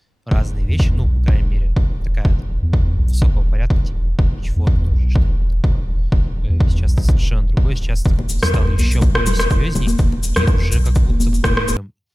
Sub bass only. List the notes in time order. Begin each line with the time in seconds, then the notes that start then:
0.31 E1
0.69 E2
1.04 B1
1.41 E1
1.76 E1
2.00 E1
2.25 E1
2.62 E2
2.98 B1
3.35 E1
3.70 E1
3.94 E1
4.19 E1
4.56 E2
4.91 B1
5.28 E1
5.64 E1
5.88 E1
6.12 E1
6.49 E2
6.85 B1
7.22 E1
7.57 E1
7.81 E1
8.05 E1
8.43 E2
8.78 B1
9.15 E1
9.51 E1
9.75 E1
9.99 E1
10.37 E2
10.72 B1
11.09 E1
11.44 E1
11.68 E1